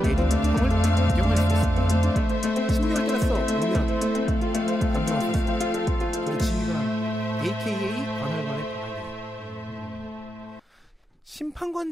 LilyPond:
<<
  \new Staff \with { instrumentName = "String section" } { \time 4/4 \key a \minor \tempo 4 = 113 << { <d d' f''>1 | <a a' e''>1 | <f c' f''>1 | <a, a c'' e''>1~ |
<a, a c'' e''>1 | } \\ { c''1~ | c''1 | r1 | r1 |
r1 | } >> }
  \new Staff \with { instrumentName = "Grand piano" } { \time 4/4 \key a \minor a16 c'16 a16 d'16 a16 a'16 a16 c'16 a16 d'16 a16 a'16 a16 c'16 a16 d'16 | a16 c''16 a16 c'16 a16 e'16 a16 c''16 a16 c'16 a16 e'16 a16 c''16 a16 c'16 | a16 f'16 a16 c''16 a16 c'16 a16 f'16 a16 c''16 f'16 a'16 f'16 f'16 c''16 a'16 | a8 r2. r8 |
r1 | }
  \new Staff \with { instrumentName = "Sub bass" } { \clef bass \time 4/4 \key a \minor d,8. d,16 f,2. | r1 | r1 | r1 |
r1 | }
  \new DrumStaff \with { instrumentName = "Drums" } \drummode { \time 4/4 <hh bd>16 hh16 hh16 hh16 <hh bd>16 hh16 hh16 hh16 <hh bd>16 hh16 hh16 hh16 <hh bd>16 hh16 hh16 hh16 | <hh bd>16 hh16 hh16 hh16 <hh bd>16 hh16 hh16 hh16 <hh bd>16 hh16 hh16 hh16 <hh bd>16 hh16 hh16 hh16 | <hh bd>16 hh16 hh16 hh16 <hh bd>16 hh16 hh16 hh16 <hh bd>16 hh16 hh16 hh16 <hh bd>16 hh16 hh16 hh16 | <cymc bd>4 r4 r4 r4 |
r4 r4 r4 r4 | }
>>